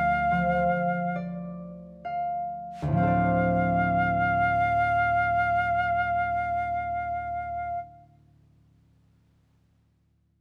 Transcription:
Already playing: harp D2 D3 F3 A3, flute F5
0.31 harp F3
1.16 harp D5
2.05 harp F5
2.82 harp D2
2.88 harp A2
2.92 harp F3, flute F5
2.97 harp C4
3.03 harp A4
3.07 harp D5

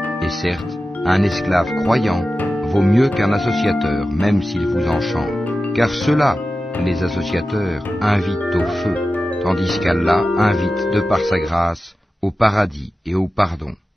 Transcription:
Already playing: bass clarinet D#3, clarinet D5
0.03 marimba D#4, frame drum
0.22 marimba D#4, frame drum
0.58 bass clarinet D3, marimba D4, frame drum
0.95 marimba F4, frame drum
1.06 clarinet D#5
1.15 clarinet D5
1.32 marimba D4, frame drum
1.49 marimba C4, clarinet C5
1.67 marimba A3, clarinet A#4
1.85 marimba D4, clarinet A4, frame drum
2.03 marimba D4, clarinet C5
2.22 clarinet A#4
2.39 marimba D4, clarinet A4, frame drum
2.75 marimba F4, clarinet C5, frame drum
2.94 clarinet C5
3.12 marimba D4, clarinet C5, frame drum
3.30 marimba C4, clarinet F5
3.48 marimba A3
3.66 marimba D4, frame drum
3.84 marimba D4
4.20 bass clarinet A#2, marimba D4, frame drum
4.56 marimba F4, frame drum
4.75 clarinet C5
4.92 marimba D4, frame drum
5.10 marimba C4, clarinet A#4
5.28 marimba A#3, clarinet A4
5.46 marimba D4, clarinet G4, frame drum
5.64 marimba D4
5.82 clarinet A#4
6.00 bass clarinet C3, marimba C4, clarinet C5, frame drum
6.20 frame drum
6.37 marimba D#4, frame drum
6.74 marimba D4, frame drum
6.92 marimba C4, frame drum
7.11 marimba A#3
7.29 marimba D#4, frame drum
7.48 marimba D#4
7.67 frame drum
7.85 bass clarinet F2, marimba D#4, clarinet A4, frame drum
8.04 clarinet G4, glockenspiel D6
8.19 marimba G4, clarinet A4, glockenspiel F6
8.33 glockenspiel G6
8.41 marimba F4, clarinet D5
8.59 clarinet D#5, frame drum
8.66 clarinet F5
8.73 clarinet D#5
8.78 marimba D#4
8.95 marimba F4, clarinet C5, frame drum
9.14 clarinet D5, frame drum
9.31 marimba A4, clarinet C5
9.49 marimba D4, clarinet A#4, frame drum
9.69 bass clarinet C2, marimba D#4, frame drum
10.04 clarinet G4, marimba G4, glockenspiel A#5
10.23 marimba F4
10.39 clarinet C5, frame drum
10.59 marimba D#4
10.77 marimba G4, frame drum
10.96 frame drum
11.13 marimba A#4
11.31 marimba D#4, frame drum

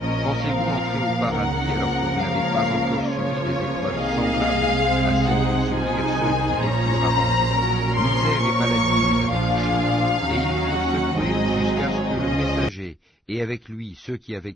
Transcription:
Already playing: double bass section A#1, cello section A#2, viola section F3, violin section A#4
0.00 viola section C#4, violin section D#5
0.45 viola section F3 C4, violin section F5
0.91 viola section A#3
1.33 double bass section C#2, cello section C#3, viola section D#3 A#3, violin section A#4 F#5
1.77 viola section F3
2.21 violin section C#5 F5
3.08 viola section F3, violin section F4 C#5
3.95 double bass section C2, cello section C3, viola section D#3, violin section G#4 D#5 F5
4.41 viola section G#3
4.84 viola section C4, violin section C5
5.27 viola section D#4, violin section F#5
5.72 viola section F3 D#4, violin section G#4 C5 G#5
6.17 viola section D#3
6.61 double bass section A#1, cello section A#2, viola section F3 C#4, violin section C#5 A#5
7.07 violin section C5
7.51 viola section F#3 C#4, violin section A#4
7.96 viola section F3, violin section C6
8.41 viola section F3 A#3, violin section A#4 C#5 C#6
9.31 double bass section A#1, cello section A#2, viola section F3 D4, violin section F4 G#4 F5
10.23 double bass section D#2, cello section D#2, viola section F#3 C#4, violin section D#4 F#4
10.71 violin section F#5
11.17 double bass section G#1, cello section G#2, viola section F#3 C4, violin section D#4 G#4 D#5
11.78 violin section F5
11.88 violin section D#5
11.97 violin section C#5
12.08 violin section D#5
12.17 double bass section C#2, cello section C#3, viola section F3 C#4, violin section F4 G#4 D#5

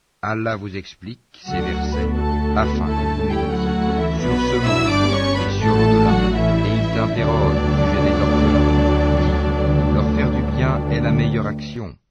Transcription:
1.47 double bass section D2, timpani D3, cello section F#3, violin section F#4 F#5, viola section F#4 A4
1.59 viola section D4 F#4
1.71 viola section F#4 A4
1.83 viola section D4 F#4
1.93 cello section B3, viola section F#4 A4, violin section B4 B5
2.06 viola section D4 F#4
2.16 cello section A3, viola section F#4 A4, violin section A4 A5
2.30 viola section D4 F#4
2.40 viola section F#4 A4
2.52 viola section D4 F#4
2.61 cello section B3, viola section F#4 A4, violin section B4 B5
2.74 viola section D4 F#4
2.84 cello section A3, viola section A3 E4, violin section A4 A5
2.97 viola section C#4 A4
3.08 viola section A3 E4
3.19 viola section C#4 A4
3.29 cello section G3, viola section A3 E4, violin section G4 G5
3.42 viola section C#4 A4
3.53 cello section F#3, viola section A3 E4, violin section F#4 F#5
3.64 viola section C#4 A4
3.76 viola section A3 E4
3.88 viola section C#4 A4
3.98 cello section E3, viola section A3 E4, violin section E4 E5
4.11 viola section C#4 A4
4.21 double bass section B1, viola section F#3 D4, cello section B3, violin section B4 B5
4.32 viola section B3 F#4
4.44 viola section F#3 D4
4.55 viola section B3 F#4
4.65 viola section F#3 D4, cello section E4, violin section E5 E6
4.78 viola section B3 F#4
4.88 double bass section G1, viola section G3 D4, cello section D4, violin section D5 D6
5.02 viola section B3 G4
5.12 viola section G3 D4, cello section C#4, violin section C#5 C#6
5.24 viola section B3 G4
5.35 viola section G3 D4, cello section B3, violin section B4 B5
5.49 viola section B3 G4
5.60 double bass section A1, timpani A2, cello section A3, viola section A3 D4, violin section A4 A5
5.73 viola section F#3 F#4
5.85 viola section A3 D4
5.97 viola section F#3 F#4
6.09 cello section F#3, viola section A3 D4, violin section F#4 F#5
6.24 viola section F#3 F#4
6.35 cello section E3, viola section A3 C#4, violin section E4 E5
6.50 viola section G3 E4
6.64 viola section A3 C#4
6.78 viola section G3 E4
6.91 viola section A3 C#4
7.04 viola section G3 E4
7.17 double bass section D2, cello section D3, timpani D3, viola section F#3 D4, violin section D4 D5
7.23 timpani D3
7.29 timpani D3
7.36 timpani D3
7.43 timpani D3
7.49 timpani D3
7.55 timpani D3
7.61 timpani D3
7.67 timpani D3
7.73 timpani D3
7.79 timpani D3
7.85 timpani D3
7.92 timpani D3
7.98 timpani D3
8.04 timpani D3
8.11 timpani D3
8.17 timpani D3
8.23 timpani D3
8.29 timpani D3
8.35 timpani D3
8.41 timpani D3
8.48 timpani D3
8.54 timpani D3
8.60 timpani D3
8.66 timpani D3
8.72 timpani D3
8.78 timpani D3
8.84 timpani D3
8.91 timpani D3
8.97 timpani D3
9.04 timpani D3
9.10 timpani D3
9.16 timpani D3
9.22 timpani D3
9.28 timpani D3
9.35 timpani D3
9.41 timpani D3
9.47 timpani D3
9.54 timpani D3
9.60 timpani D3
9.66 timpani D3
9.72 timpani D3
9.78 timpani D3
9.84 timpani D3
9.91 timpani D3
9.97 timpani D3
10.04 timpani D3
10.10 timpani D3
10.16 timpani D3
10.22 timpani D3
10.29 timpani D3
10.35 timpani D3
10.41 timpani D3
10.48 timpani D3
10.54 timpani D3
10.60 timpani D3
10.66 timpani D3
10.72 timpani D3
10.79 timpani D3
10.85 timpani D3
10.91 timpani D3
10.97 timpani D3
11.03 timpani D3
11.09 timpani D3
11.15 timpani D3

